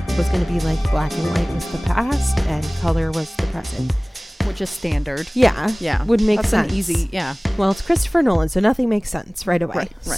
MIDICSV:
0, 0, Header, 1, 7, 480
1, 0, Start_track
1, 0, Tempo, 508475
1, 1760, Time_signature, 4, 2, 24, 8
1, 9504, End_track
2, 0, Start_track
2, 0, Title_t, "String section"
2, 0, Program_c, 0, 48
2, 0, Note_on_c, 0, 56, 78
2, 0, Note_on_c, 0, 77, 71
2, 0, Note_on_c, 0, 79, 70
2, 0, Note_on_c, 0, 86, 85
2, 3643, Note_off_c, 0, 77, 0
2, 3644, Note_off_c, 0, 56, 0
2, 3644, Note_off_c, 0, 79, 0
2, 3644, Note_off_c, 0, 86, 0
2, 9504, End_track
3, 0, Start_track
3, 0, Title_t, "Clean electric guitar"
3, 0, Program_c, 1, 27
3, 79, Note_on_c, 1, 74, 97
3, 83, Note_on_c, 1, 68, 73
3, 85, Note_on_c, 1, 67, 73
3, 445, Note_off_c, 1, 67, 0
3, 446, Note_off_c, 1, 68, 0
3, 446, Note_off_c, 1, 74, 0
3, 799, Note_on_c, 1, 67, 77
3, 803, Note_on_c, 1, 68, 73
3, 809, Note_on_c, 1, 74, 77
3, 983, Note_off_c, 1, 67, 0
3, 983, Note_off_c, 1, 68, 0
3, 984, Note_off_c, 1, 74, 0
3, 1169, Note_on_c, 1, 74, 92
3, 1172, Note_on_c, 1, 68, 77
3, 1175, Note_on_c, 1, 67, 71
3, 1345, Note_off_c, 1, 67, 0
3, 1345, Note_off_c, 1, 68, 0
3, 1345, Note_off_c, 1, 74, 0
3, 9504, End_track
4, 0, Start_track
4, 0, Title_t, "Reed electric piano"
4, 0, Program_c, 2, 4
4, 0, Note_on_c, 2, 53, 78
4, 0, Note_on_c, 2, 56, 71
4, 0, Note_on_c, 2, 60, 69
4, 0, Note_on_c, 2, 62, 74
4, 0, Note_on_c, 2, 79, 91
4, 1008, Note_off_c, 2, 53, 0
4, 1011, Note_off_c, 2, 56, 0
4, 1014, Note_off_c, 2, 60, 0
4, 1016, Note_off_c, 2, 62, 0
4, 1016, Note_off_c, 2, 79, 0
4, 1039, Note_on_c, 2, 53, 77
4, 1042, Note_on_c, 2, 56, 73
4, 1043, Note_on_c, 2, 60, 73
4, 1045, Note_on_c, 2, 62, 72
4, 1047, Note_on_c, 2, 68, 88
4, 1252, Note_off_c, 2, 53, 0
4, 1253, Note_off_c, 2, 56, 0
4, 1254, Note_off_c, 2, 60, 0
4, 1255, Note_off_c, 2, 62, 0
4, 1256, Note_off_c, 2, 68, 0
4, 1272, Note_on_c, 2, 53, 82
4, 1276, Note_on_c, 2, 56, 71
4, 1279, Note_on_c, 2, 60, 75
4, 1281, Note_on_c, 2, 62, 77
4, 1284, Note_on_c, 2, 79, 89
4, 1728, Note_off_c, 2, 53, 0
4, 1730, Note_off_c, 2, 56, 0
4, 1732, Note_off_c, 2, 60, 0
4, 1733, Note_off_c, 2, 62, 0
4, 1734, Note_off_c, 2, 79, 0
4, 9504, End_track
5, 0, Start_track
5, 0, Title_t, "Analog synth bass"
5, 0, Program_c, 3, 38
5, 76, Note_on_c, 3, 36, 93
5, 409, Note_off_c, 3, 36, 0
5, 445, Note_on_c, 3, 29, 87
5, 1008, Note_off_c, 3, 29, 0
5, 1167, Note_on_c, 3, 41, 78
5, 1363, Note_off_c, 3, 41, 0
5, 1406, Note_on_c, 3, 36, 97
5, 1501, Note_off_c, 3, 36, 0
5, 2000, Note_on_c, 3, 36, 91
5, 2331, Note_off_c, 3, 36, 0
5, 2365, Note_on_c, 3, 29, 84
5, 2928, Note_off_c, 3, 29, 0
5, 3441, Note_on_c, 3, 36, 43
5, 3541, Note_off_c, 3, 36, 0
5, 3568, Note_on_c, 3, 36, 79
5, 3661, Note_off_c, 3, 36, 0
5, 9504, End_track
6, 0, Start_track
6, 0, Title_t, "Muted clean electric guitar strokes"
6, 1522, Note_on_c, 9, 29, 32
6, 1617, Note_off_c, 9, 29, 0
6, 9504, End_track
7, 0, Start_track
7, 0, Title_t, "Drums"
7, 79, Note_on_c, 9, 82, 84
7, 86, Note_on_c, 9, 46, 97
7, 174, Note_off_c, 9, 82, 0
7, 180, Note_off_c, 9, 46, 0
7, 203, Note_on_c, 9, 82, 38
7, 297, Note_off_c, 9, 82, 0
7, 322, Note_on_c, 9, 36, 111
7, 324, Note_on_c, 9, 38, 119
7, 325, Note_on_c, 9, 82, 51
7, 416, Note_off_c, 9, 36, 0
7, 419, Note_off_c, 9, 38, 0
7, 419, Note_off_c, 9, 82, 0
7, 451, Note_on_c, 9, 82, 26
7, 545, Note_off_c, 9, 82, 0
7, 562, Note_on_c, 9, 82, 95
7, 565, Note_on_c, 9, 46, 91
7, 656, Note_off_c, 9, 82, 0
7, 659, Note_off_c, 9, 46, 0
7, 687, Note_on_c, 9, 82, 33
7, 782, Note_off_c, 9, 82, 0
7, 801, Note_on_c, 9, 82, 44
7, 802, Note_on_c, 9, 36, 113
7, 895, Note_off_c, 9, 82, 0
7, 896, Note_off_c, 9, 36, 0
7, 944, Note_on_c, 9, 82, 25
7, 1038, Note_off_c, 9, 82, 0
7, 1043, Note_on_c, 9, 46, 99
7, 1045, Note_on_c, 9, 82, 85
7, 1137, Note_off_c, 9, 46, 0
7, 1140, Note_off_c, 9, 82, 0
7, 1174, Note_on_c, 9, 82, 40
7, 1269, Note_off_c, 9, 82, 0
7, 1280, Note_on_c, 9, 82, 51
7, 1282, Note_on_c, 9, 36, 116
7, 1282, Note_on_c, 9, 38, 120
7, 1374, Note_off_c, 9, 82, 0
7, 1376, Note_off_c, 9, 36, 0
7, 1376, Note_off_c, 9, 38, 0
7, 1410, Note_on_c, 9, 82, 24
7, 1504, Note_off_c, 9, 82, 0
7, 1516, Note_on_c, 9, 82, 88
7, 1521, Note_on_c, 9, 46, 100
7, 1610, Note_off_c, 9, 82, 0
7, 1616, Note_off_c, 9, 46, 0
7, 1647, Note_on_c, 9, 82, 35
7, 1742, Note_off_c, 9, 82, 0
7, 1761, Note_on_c, 9, 36, 113
7, 1769, Note_on_c, 9, 82, 52
7, 1855, Note_off_c, 9, 36, 0
7, 1864, Note_off_c, 9, 82, 0
7, 1891, Note_on_c, 9, 82, 24
7, 1985, Note_off_c, 9, 82, 0
7, 1997, Note_on_c, 9, 82, 85
7, 2002, Note_on_c, 9, 46, 98
7, 2092, Note_off_c, 9, 82, 0
7, 2097, Note_off_c, 9, 46, 0
7, 2132, Note_on_c, 9, 82, 40
7, 2226, Note_off_c, 9, 82, 0
7, 2240, Note_on_c, 9, 36, 119
7, 2240, Note_on_c, 9, 38, 116
7, 2247, Note_on_c, 9, 82, 48
7, 2334, Note_off_c, 9, 38, 0
7, 2335, Note_off_c, 9, 36, 0
7, 2342, Note_off_c, 9, 82, 0
7, 2366, Note_on_c, 9, 82, 26
7, 2460, Note_off_c, 9, 82, 0
7, 2477, Note_on_c, 9, 82, 89
7, 2482, Note_on_c, 9, 46, 99
7, 2571, Note_off_c, 9, 82, 0
7, 2577, Note_off_c, 9, 46, 0
7, 2607, Note_on_c, 9, 82, 37
7, 2701, Note_off_c, 9, 82, 0
7, 2714, Note_on_c, 9, 82, 48
7, 2720, Note_on_c, 9, 36, 113
7, 2809, Note_off_c, 9, 82, 0
7, 2814, Note_off_c, 9, 36, 0
7, 2843, Note_on_c, 9, 82, 27
7, 2938, Note_off_c, 9, 82, 0
7, 2957, Note_on_c, 9, 82, 83
7, 2960, Note_on_c, 9, 46, 107
7, 3052, Note_off_c, 9, 82, 0
7, 3054, Note_off_c, 9, 46, 0
7, 3085, Note_on_c, 9, 82, 39
7, 3179, Note_off_c, 9, 82, 0
7, 3195, Note_on_c, 9, 82, 50
7, 3199, Note_on_c, 9, 38, 123
7, 3200, Note_on_c, 9, 36, 118
7, 3289, Note_off_c, 9, 82, 0
7, 3294, Note_off_c, 9, 36, 0
7, 3294, Note_off_c, 9, 38, 0
7, 3325, Note_on_c, 9, 82, 24
7, 3420, Note_off_c, 9, 82, 0
7, 3439, Note_on_c, 9, 82, 81
7, 3441, Note_on_c, 9, 46, 101
7, 3534, Note_off_c, 9, 82, 0
7, 3535, Note_off_c, 9, 46, 0
7, 3562, Note_on_c, 9, 82, 37
7, 3657, Note_off_c, 9, 82, 0
7, 3675, Note_on_c, 9, 82, 52
7, 3680, Note_on_c, 9, 36, 115
7, 3769, Note_off_c, 9, 82, 0
7, 3774, Note_off_c, 9, 36, 0
7, 3808, Note_on_c, 9, 82, 26
7, 3902, Note_off_c, 9, 82, 0
7, 3918, Note_on_c, 9, 82, 92
7, 3922, Note_on_c, 9, 46, 101
7, 4012, Note_off_c, 9, 82, 0
7, 4017, Note_off_c, 9, 46, 0
7, 4048, Note_on_c, 9, 82, 37
7, 4142, Note_off_c, 9, 82, 0
7, 4158, Note_on_c, 9, 38, 110
7, 4160, Note_on_c, 9, 36, 122
7, 4160, Note_on_c, 9, 82, 51
7, 4252, Note_off_c, 9, 38, 0
7, 4254, Note_off_c, 9, 82, 0
7, 4255, Note_off_c, 9, 36, 0
7, 4294, Note_on_c, 9, 82, 25
7, 4388, Note_off_c, 9, 82, 0
7, 4398, Note_on_c, 9, 82, 94
7, 4400, Note_on_c, 9, 46, 98
7, 4493, Note_off_c, 9, 82, 0
7, 4495, Note_off_c, 9, 46, 0
7, 4520, Note_on_c, 9, 82, 36
7, 4615, Note_off_c, 9, 82, 0
7, 4635, Note_on_c, 9, 82, 48
7, 4642, Note_on_c, 9, 36, 114
7, 4730, Note_off_c, 9, 82, 0
7, 4736, Note_off_c, 9, 36, 0
7, 4765, Note_on_c, 9, 82, 24
7, 4860, Note_off_c, 9, 82, 0
7, 4882, Note_on_c, 9, 46, 99
7, 4885, Note_on_c, 9, 82, 82
7, 4976, Note_off_c, 9, 46, 0
7, 4979, Note_off_c, 9, 82, 0
7, 5018, Note_on_c, 9, 82, 41
7, 5112, Note_off_c, 9, 82, 0
7, 5119, Note_on_c, 9, 82, 50
7, 5121, Note_on_c, 9, 36, 115
7, 5121, Note_on_c, 9, 38, 115
7, 5213, Note_off_c, 9, 82, 0
7, 5215, Note_off_c, 9, 36, 0
7, 5215, Note_off_c, 9, 38, 0
7, 5250, Note_on_c, 9, 82, 27
7, 5344, Note_off_c, 9, 82, 0
7, 5360, Note_on_c, 9, 82, 90
7, 5361, Note_on_c, 9, 46, 101
7, 5455, Note_off_c, 9, 46, 0
7, 5455, Note_off_c, 9, 82, 0
7, 5494, Note_on_c, 9, 82, 38
7, 5588, Note_off_c, 9, 82, 0
7, 5600, Note_on_c, 9, 36, 113
7, 5694, Note_off_c, 9, 36, 0
7, 5840, Note_on_c, 9, 46, 97
7, 5934, Note_off_c, 9, 46, 0
7, 5964, Note_on_c, 9, 38, 31
7, 6059, Note_off_c, 9, 38, 0
7, 6080, Note_on_c, 9, 36, 110
7, 6080, Note_on_c, 9, 38, 103
7, 6174, Note_off_c, 9, 36, 0
7, 6174, Note_off_c, 9, 38, 0
7, 6317, Note_on_c, 9, 46, 97
7, 6319, Note_on_c, 9, 36, 60
7, 6412, Note_off_c, 9, 46, 0
7, 6413, Note_off_c, 9, 36, 0
7, 6559, Note_on_c, 9, 36, 105
7, 6653, Note_off_c, 9, 36, 0
7, 6795, Note_on_c, 9, 46, 98
7, 6889, Note_off_c, 9, 46, 0
7, 7035, Note_on_c, 9, 38, 110
7, 7038, Note_on_c, 9, 36, 113
7, 7129, Note_off_c, 9, 38, 0
7, 7132, Note_off_c, 9, 36, 0
7, 7275, Note_on_c, 9, 46, 96
7, 7369, Note_off_c, 9, 46, 0
7, 7516, Note_on_c, 9, 36, 94
7, 7611, Note_off_c, 9, 36, 0
7, 7883, Note_on_c, 9, 36, 98
7, 7978, Note_off_c, 9, 36, 0
7, 9504, End_track
0, 0, End_of_file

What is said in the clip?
was going to be like black and white was the past and color was the present. Which is standard. Yeah. Yeah. Would make That's sense. an easy, yeah. Well, it's Christopher Nolan, so nothing makes sense right away. Right, right.